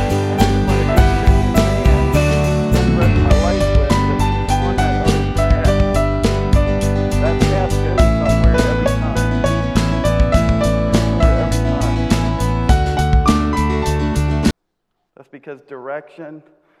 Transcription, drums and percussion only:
0.10 open hi-hat, shaker
0.39 snare, open hi-hat, shaker
0.68 open hi-hat, shaker
0.97 kick, open hi-hat, shaker
1.26 kick, open hi-hat, shaker
1.56 snare, open hi-hat, shaker
1.84 kick, open hi-hat, shaker
2.13 open hi-hat, shaker
2.30 snare
2.43 open hi-hat, shaker
2.73 snare, shaker
2.88 high tom
3.02 mid tom, shaker
3.16 floor tom
3.31 kick, crash
3.60 closed hi-hat
3.75 kick
3.90 snare, closed hi-hat
4.19 closed hi-hat
4.49 closed hi-hat
4.78 closed hi-hat
5.08 snare, closed hi-hat
5.37 closed hi-hat
5.51 kick
5.65 kick, closed hi-hat
5.80 kick
5.94 closed hi-hat
6.24 snare, closed hi-hat
6.53 kick, closed hi-hat
6.81 closed hi-hat
7.12 closed hi-hat
7.41 snare, closed hi-hat
7.70 closed hi-hat
7.99 kick, closed hi-hat
8.29 closed hi-hat
8.44 kick
8.58 snare, closed hi-hat
8.88 closed hi-hat
9.17 closed hi-hat
9.46 closed hi-hat
9.76 snare, closed hi-hat
10.05 closed hi-hat
10.20 kick
10.34 kick, closed hi-hat
10.49 kick
10.64 closed hi-hat
10.94 snare, closed hi-hat
11.23 kick, closed hi-hat
11.52 closed hi-hat
11.81 closed hi-hat
12.10 snare, closed hi-hat
12.40 closed hi-hat
12.69 kick, closed hi-hat
12.85 snare
12.99 closed hi-hat
13.13 kick
13.28 snare, closed hi-hat
13.57 closed hi-hat
13.86 closed hi-hat
14.16 closed hi-hat
14.45 snare, closed hi-hat

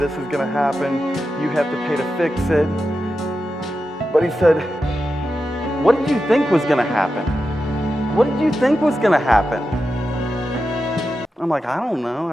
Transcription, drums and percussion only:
0.33 closed hi-hat
0.72 closed hi-hat
1.14 snare, closed hi-hat
1.56 closed hi-hat
1.96 closed hi-hat
2.37 kick, closed hi-hat
2.78 closed hi-hat
3.18 closed hi-hat
3.61 snare
4.00 high tom
4.21 mid tom
4.41 mid tom
4.82 kick, crash
5.23 ride
5.63 ride
6.05 snare, ride
6.46 ride
6.87 ride
7.27 kick, ride
7.68 ride
8.08 ride
8.50 snare, ride
8.91 ride
9.32 kick, ride
9.72 kick, ride
10.13 ride
10.97 snare

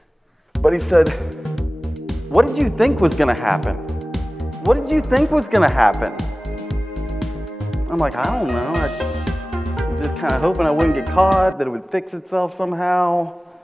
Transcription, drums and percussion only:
0.55 kick, closed hi-hat
0.81 closed hi-hat
0.94 closed hi-hat
1.06 kick, snare, closed hi-hat
1.32 closed hi-hat
1.45 closed hi-hat
1.58 kick, closed hi-hat
1.84 closed hi-hat
1.96 closed hi-hat
2.09 kick, snare, closed hi-hat
2.35 closed hi-hat
2.48 closed hi-hat
2.60 kick, closed hi-hat
2.86 closed hi-hat
2.99 closed hi-hat
3.12 kick, snare, closed hi-hat
3.37 closed hi-hat
3.50 closed hi-hat
3.63 kick, closed hi-hat
3.89 closed hi-hat
4.01 closed hi-hat
4.14 kick, snare, closed hi-hat
4.40 closed hi-hat
4.53 closed hi-hat
4.66 kick, closed hi-hat
4.91 closed hi-hat
5.04 closed hi-hat
5.17 kick, snare, closed hi-hat
5.42 closed hi-hat
5.55 closed hi-hat
5.68 kick, closed hi-hat
5.94 closed hi-hat
6.06 closed hi-hat
6.19 kick, snare, closed hi-hat
6.45 closed hi-hat
6.58 closed hi-hat
6.71 kick, closed hi-hat
6.96 closed hi-hat
7.09 closed hi-hat
7.22 kick, snare, closed hi-hat
7.47 closed hi-hat
7.61 closed hi-hat
7.73 kick, closed hi-hat
7.99 closed hi-hat
8.11 closed hi-hat
8.24 kick, snare, closed hi-hat
8.50 closed hi-hat
8.63 closed hi-hat
8.76 kick, closed hi-hat, crash
9.02 closed hi-hat
9.14 closed hi-hat
9.27 kick, snare, closed hi-hat
9.53 closed hi-hat
9.66 closed hi-hat
9.78 kick, closed hi-hat
10.04 closed hi-hat
10.17 closed hi-hat
10.29 kick, snare, closed hi-hat
10.55 closed hi-hat
10.68 closed hi-hat
10.81 kick, closed hi-hat
11.07 closed hi-hat
11.19 closed hi-hat
11.32 kick, snare, closed hi-hat

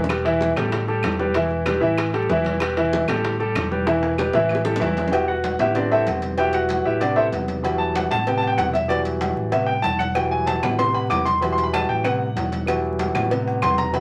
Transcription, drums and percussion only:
0.04 low bongo
0.09 high bongo, high conga, high timbale, claves
0.26 high bongo, high conga, high timbale
0.41 high bongo, high conga, low timbale
0.56 high bongo, high conga, low conga, high timbale, claves
0.72 high bongo, high conga, low conga, high timbale
0.88 high bongo, high conga
1.03 high bongo, low bongo, high conga, high timbale, low timbale, claves
1.19 high conga
1.34 high bongo, high timbale
1.51 high bongo, high conga
1.66 high bongo, high conga, high timbale, low timbale, claves
1.82 high bongo, high conga
1.97 high bongo, high conga, high timbale, claves
2.13 high bongo, high conga, high timbale
2.29 high bongo, low bongo, high conga, low timbale
2.45 high conga, high timbale
2.60 high bongo, high conga, high timbale, claves
2.77 high bongo, high conga, high timbale
2.93 high bongo, high conga, low timbale
3.08 high bongo, high conga, low conga, high timbale, claves
3.25 high bongo, high conga, low conga, high timbale
3.40 high bongo, high conga
3.55 high bongo, low bongo, high conga, high timbale, low timbale, claves
3.72 high conga
3.87 high bongo, high timbale
4.03 high bongo, high timbale
4.18 high bongo, high conga, claves
4.33 high bongo, high conga, low timbale
4.49 high conga, low timbale, claves
4.55 high bongo
4.65 high bongo, low timbale
4.76 low bongo
4.81 high conga, low timbale
4.97 low bongo, high conga, low timbale
5.08 low bongo
5.13 cowbell, low agogo
5.28 high conga
5.44 cowbell, high conga, low timbale, low agogo
5.59 high conga, low conga, low agogo
5.75 cowbell, high conga, low conga
5.92 high conga, low agogo
6.07 cowbell, high conga, low timbale, low agogo
6.22 cowbell, high conga
6.38 cowbell, high conga, low agogo
6.53 cowbell, high conga
6.69 cowbell, high conga, low timbale, low agogo
6.85 high conga
7.01 cowbell, high conga, low agogo
7.17 high conga
7.32 cowbell, high conga, low timbale, low agogo
7.48 cowbell, high conga
7.64 cowbell, high conga, low agogo
7.80 high conga
7.95 cowbell, high conga, low timbale, low agogo
8.11 high conga, low conga, low agogo
8.27 cowbell, high conga
8.42 high conga, low agogo
8.58 cowbell, high conga, low timbale, low agogo
8.74 cowbell, high conga
8.89 cowbell, high conga, low agogo
9.05 cowbell, high conga
9.21 cowbell, high conga, low timbale, low agogo
9.36 high conga
9.52 cowbell, high conga, low agogo
9.69 high conga
9.84 cowbell, high conga, low timbale, low agogo
9.99 cowbell, high conga
10.15 cowbell, low agogo, claves
10.32 high conga
10.47 cowbell, high conga, low timbale, low agogo
10.63 high conga, low conga, low agogo, claves
10.79 cowbell, high conga, low conga
10.95 high conga, low agogo
11.10 cowbell, high conga, low timbale, low agogo, claves
11.26 cowbell, high conga
11.42 cowbell, high conga, low agogo
11.58 cowbell, high conga
11.74 cowbell, high conga, low timbale, low agogo, claves
11.90 high conga
12.04 cowbell, high conga, low agogo, claves
12.21 high conga
12.37 cowbell, high conga, low timbale, low agogo
12.52 cowbell, high conga
12.67 cowbell, low agogo, claves
12.85 high conga
12.99 cowbell, high conga, low timbale, low agogo
13.15 high conga, low conga, low agogo, claves
13.31 cowbell, high conga, low conga
13.47 high conga, low agogo
13.62 cowbell, high conga, low timbale, low agogo, claves
13.78 cowbell, high conga
13.94 cowbell, high conga, low agogo

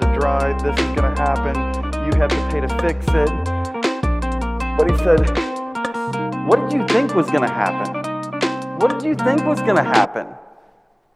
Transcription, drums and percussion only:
0.02 kick, closed hi-hat
0.21 closed hi-hat
0.40 closed hi-hat
0.59 closed hi-hat
0.78 snare, clap, closed hi-hat
0.97 kick, closed hi-hat
1.17 closed hi-hat
1.26 closed hi-hat
1.36 closed hi-hat
1.55 closed hi-hat
1.74 closed hi-hat
1.93 closed hi-hat
2.12 kick, closed hi-hat
2.30 snare, clap, closed hi-hat
2.51 closed hi-hat
2.69 closed hi-hat
2.79 cross-stick, closed hi-hat
2.89 closed hi-hat
3.08 kick, closed hi-hat
3.27 closed hi-hat
3.46 closed hi-hat
3.65 closed hi-hat
3.83 snare, clap, closed hi-hat
4.03 kick, closed hi-hat
4.22 closed hi-hat
4.32 closed hi-hat
4.42 closed hi-hat
4.60 closed hi-hat
4.80 closed hi-hat
4.89 kick
4.99 closed hi-hat
5.18 kick, closed hi-hat
5.27 closed hi-hat
5.36 snare, clap, closed hi-hat
5.56 closed hi-hat
5.75 closed hi-hat
5.85 cross-stick, closed hi-hat
5.95 open hi-hat
6.13 closed hi-hat
6.33 closed hi-hat
6.52 closed hi-hat
6.71 closed hi-hat
6.89 snare, clap, closed hi-hat
7.09 closed hi-hat
7.28 closed hi-hat
7.38 closed hi-hat
7.47 closed hi-hat
7.66 closed hi-hat
7.85 closed hi-hat
8.04 closed hi-hat
8.23 closed hi-hat
8.42 snare, clap, closed hi-hat
8.62 closed hi-hat
8.81 closed hi-hat
8.90 cross-stick, closed hi-hat
9.00 closed hi-hat
9.19 closed hi-hat
9.38 closed hi-hat
9.57 closed hi-hat
9.76 closed hi-hat
9.95 snare, clap, closed hi-hat

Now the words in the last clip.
to drive. This is going to happen. You have to pay to fix it. But he said, What did you think was going to happen? What did you think was going to happen?